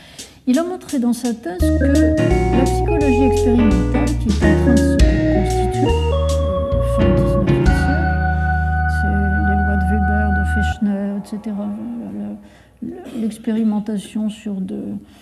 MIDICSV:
0, 0, Header, 1, 6, 480
1, 0, Start_track
1, 0, Key_signature, -6, "minor"
1, 0, Tempo, 353357
1, 251, Time_signature, 4, 2, 24, 8
1, 6491, Tempo, 366077
1, 7451, Tempo, 392927
1, 8411, Tempo, 437637
1, 9371, Tempo, 485044
1, 9851, Tempo, 506329
1, 15066, End_track
2, 0, Start_track
2, 0, Title_t, "Tonewheel organ"
2, 0, Program_c, 0, 16
2, 2201, Note_on_c, 0, 63, 74
2, 2401, Note_off_c, 0, 63, 0
2, 2454, Note_on_c, 0, 60, 53
2, 2475, Note_on_c, 0, 61, 74
2, 2504, Note_off_c, 0, 60, 0
2, 2639, Note_off_c, 0, 61, 0
2, 2643, Note_on_c, 0, 63, 74
2, 3094, Note_off_c, 0, 63, 0
2, 3131, Note_on_c, 0, 66, 82
2, 3862, Note_off_c, 0, 66, 0
2, 3911, Note_on_c, 0, 68, 102
2, 4819, Note_off_c, 0, 68, 0
2, 6030, Note_on_c, 0, 63, 80
2, 6163, Note_off_c, 0, 63, 0
2, 6335, Note_on_c, 0, 61, 81
2, 6769, Note_off_c, 0, 61, 0
2, 6796, Note_on_c, 0, 63, 71
2, 7235, Note_on_c, 0, 66, 83
2, 7289, Note_off_c, 0, 63, 0
2, 7857, Note_off_c, 0, 66, 0
2, 7876, Note_on_c, 0, 70, 100
2, 8184, Note_off_c, 0, 70, 0
2, 8197, Note_on_c, 0, 73, 91
2, 9619, Note_off_c, 0, 73, 0
2, 9857, Note_on_c, 0, 78, 72
2, 12756, Note_off_c, 0, 78, 0
2, 15066, End_track
3, 0, Start_track
3, 0, Title_t, "Hollow-body jazz guitar"
3, 0, Program_c, 1, 26
3, 2958, Note_on_c, 1, 51, 49
3, 2967, Note_on_c, 1, 54, 55
3, 2971, Note_on_c, 1, 61, 51
3, 2978, Note_on_c, 1, 65, 55
3, 3407, Note_off_c, 1, 51, 0
3, 3411, Note_off_c, 1, 54, 0
3, 3414, Note_off_c, 1, 61, 0
3, 3417, Note_off_c, 1, 65, 0
3, 3428, Note_on_c, 1, 51, 48
3, 3434, Note_on_c, 1, 54, 54
3, 3436, Note_on_c, 1, 61, 60
3, 3446, Note_on_c, 1, 65, 54
3, 3590, Note_off_c, 1, 51, 0
3, 3593, Note_off_c, 1, 54, 0
3, 3594, Note_off_c, 1, 61, 0
3, 3599, Note_off_c, 1, 65, 0
3, 4867, Note_on_c, 1, 56, 65
3, 4874, Note_on_c, 1, 59, 66
3, 4890, Note_on_c, 1, 62, 71
3, 5320, Note_off_c, 1, 56, 0
3, 5324, Note_off_c, 1, 59, 0
3, 5332, Note_off_c, 1, 62, 0
3, 5354, Note_on_c, 1, 59, 64
3, 5355, Note_on_c, 1, 56, 49
3, 5366, Note_on_c, 1, 62, 63
3, 5512, Note_off_c, 1, 59, 0
3, 5513, Note_off_c, 1, 56, 0
3, 5518, Note_off_c, 1, 62, 0
3, 5996, Note_on_c, 1, 51, 65
3, 6008, Note_on_c, 1, 54, 65
3, 6011, Note_on_c, 1, 65, 65
3, 6015, Note_on_c, 1, 61, 69
3, 7337, Note_off_c, 1, 51, 0
3, 7343, Note_off_c, 1, 54, 0
3, 7344, Note_off_c, 1, 65, 0
3, 7346, Note_off_c, 1, 61, 0
3, 9174, Note_on_c, 1, 51, 56
3, 9182, Note_on_c, 1, 54, 63
3, 9186, Note_on_c, 1, 61, 64
3, 9193, Note_on_c, 1, 65, 59
3, 9636, Note_off_c, 1, 51, 0
3, 9639, Note_off_c, 1, 54, 0
3, 9641, Note_off_c, 1, 61, 0
3, 9644, Note_off_c, 1, 65, 0
3, 9664, Note_on_c, 1, 51, 54
3, 9667, Note_on_c, 1, 54, 45
3, 9669, Note_on_c, 1, 61, 57
3, 9670, Note_on_c, 1, 65, 63
3, 9797, Note_off_c, 1, 51, 0
3, 9809, Note_on_c, 1, 51, 58
3, 9831, Note_off_c, 1, 54, 0
3, 9832, Note_off_c, 1, 61, 0
3, 9832, Note_off_c, 1, 65, 0
3, 9851, Note_on_c, 1, 54, 60
3, 9891, Note_on_c, 1, 61, 63
3, 12747, Note_off_c, 1, 51, 0
3, 12788, Note_off_c, 1, 54, 0
3, 12828, Note_off_c, 1, 61, 0
3, 15066, End_track
4, 0, Start_track
4, 0, Title_t, "Tonewheel organ"
4, 0, Program_c, 2, 16
4, 2171, Note_on_c, 2, 39, 88
4, 2902, Note_off_c, 2, 39, 0
4, 2959, Note_on_c, 2, 46, 63
4, 3121, Note_off_c, 2, 46, 0
4, 3123, Note_on_c, 2, 34, 84
4, 4039, Note_off_c, 2, 34, 0
4, 4087, Note_on_c, 2, 29, 75
4, 5000, Note_off_c, 2, 29, 0
4, 5040, Note_on_c, 2, 34, 81
4, 5775, Note_off_c, 2, 34, 0
4, 5814, Note_on_c, 2, 38, 64
4, 5986, Note_off_c, 2, 38, 0
4, 6001, Note_on_c, 2, 39, 90
4, 6735, Note_off_c, 2, 39, 0
4, 6782, Note_on_c, 2, 39, 38
4, 6871, Note_off_c, 2, 39, 0
4, 6938, Note_on_c, 2, 34, 79
4, 7686, Note_off_c, 2, 34, 0
4, 7726, Note_on_c, 2, 46, 63
4, 7897, Note_off_c, 2, 46, 0
4, 7907, Note_on_c, 2, 39, 88
4, 8654, Note_off_c, 2, 39, 0
4, 8697, Note_on_c, 2, 39, 37
4, 8785, Note_off_c, 2, 39, 0
4, 8872, Note_on_c, 2, 34, 84
4, 9630, Note_off_c, 2, 34, 0
4, 9671, Note_on_c, 2, 34, 35
4, 9761, Note_off_c, 2, 34, 0
4, 9848, Note_on_c, 2, 39, 77
4, 12748, Note_off_c, 2, 39, 0
4, 15066, End_track
5, 0, Start_track
5, 0, Title_t, "Cymbal swell"
5, 10160, Note_on_c, 9, 59, 38
5, 13586, Note_off_c, 9, 59, 0
5, 15066, End_track
6, 0, Start_track
6, 0, Title_t, "Drums"
6, 255, Note_on_c, 9, 42, 49
6, 390, Note_off_c, 9, 42, 0
6, 734, Note_on_c, 9, 42, 50
6, 870, Note_off_c, 9, 42, 0
6, 1206, Note_on_c, 9, 42, 49
6, 1342, Note_off_c, 9, 42, 0
6, 1693, Note_on_c, 9, 42, 45
6, 1828, Note_off_c, 9, 42, 0
6, 2173, Note_on_c, 9, 36, 27
6, 2173, Note_on_c, 9, 46, 36
6, 2308, Note_off_c, 9, 36, 0
6, 2308, Note_off_c, 9, 46, 0
6, 2650, Note_on_c, 9, 42, 54
6, 2786, Note_off_c, 9, 42, 0
6, 2953, Note_on_c, 9, 46, 38
6, 3089, Note_off_c, 9, 46, 0
6, 3132, Note_on_c, 9, 36, 28
6, 3133, Note_on_c, 9, 46, 37
6, 3268, Note_off_c, 9, 36, 0
6, 3269, Note_off_c, 9, 46, 0
6, 3614, Note_on_c, 9, 42, 46
6, 3750, Note_off_c, 9, 42, 0
6, 4086, Note_on_c, 9, 46, 40
6, 4088, Note_on_c, 9, 36, 30
6, 4222, Note_off_c, 9, 46, 0
6, 4224, Note_off_c, 9, 36, 0
6, 4571, Note_on_c, 9, 42, 53
6, 4707, Note_off_c, 9, 42, 0
6, 5041, Note_on_c, 9, 46, 41
6, 5043, Note_on_c, 9, 36, 31
6, 5177, Note_off_c, 9, 46, 0
6, 5179, Note_off_c, 9, 36, 0
6, 5530, Note_on_c, 9, 42, 44
6, 5665, Note_off_c, 9, 42, 0
6, 5827, Note_on_c, 9, 46, 35
6, 5828, Note_on_c, 9, 38, 45
6, 5963, Note_off_c, 9, 46, 0
6, 5964, Note_off_c, 9, 38, 0
6, 6002, Note_on_c, 9, 36, 30
6, 6007, Note_on_c, 9, 46, 36
6, 6138, Note_off_c, 9, 36, 0
6, 6143, Note_off_c, 9, 46, 0
6, 6475, Note_on_c, 9, 42, 54
6, 6607, Note_off_c, 9, 42, 0
6, 6772, Note_on_c, 9, 51, 69
6, 6780, Note_on_c, 9, 36, 84
6, 6903, Note_off_c, 9, 51, 0
6, 6911, Note_off_c, 9, 36, 0
6, 7438, Note_on_c, 9, 42, 49
6, 7561, Note_off_c, 9, 42, 0
6, 7731, Note_on_c, 9, 46, 33
6, 7853, Note_off_c, 9, 46, 0
6, 7911, Note_on_c, 9, 36, 27
6, 7914, Note_on_c, 9, 46, 38
6, 8033, Note_off_c, 9, 36, 0
6, 8036, Note_off_c, 9, 46, 0
6, 8404, Note_on_c, 9, 42, 53
6, 8514, Note_off_c, 9, 42, 0
6, 8873, Note_on_c, 9, 43, 42
6, 8983, Note_off_c, 9, 43, 0
6, 9199, Note_on_c, 9, 43, 62
6, 9309, Note_off_c, 9, 43, 0
6, 9371, Note_on_c, 9, 47, 56
6, 9470, Note_off_c, 9, 47, 0
6, 9684, Note_on_c, 9, 47, 76
6, 9783, Note_off_c, 9, 47, 0
6, 9852, Note_on_c, 9, 36, 49
6, 9853, Note_on_c, 9, 49, 48
6, 9946, Note_off_c, 9, 36, 0
6, 9948, Note_off_c, 9, 49, 0
6, 15066, End_track
0, 0, End_of_file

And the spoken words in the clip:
Il a montré dans sa thèse que la psychologie expérimentale qui est en train de se constituer, euh, fin 19e siècle, c'est les lois de Weber, de Fechner, etc., l'expérimentation sur de,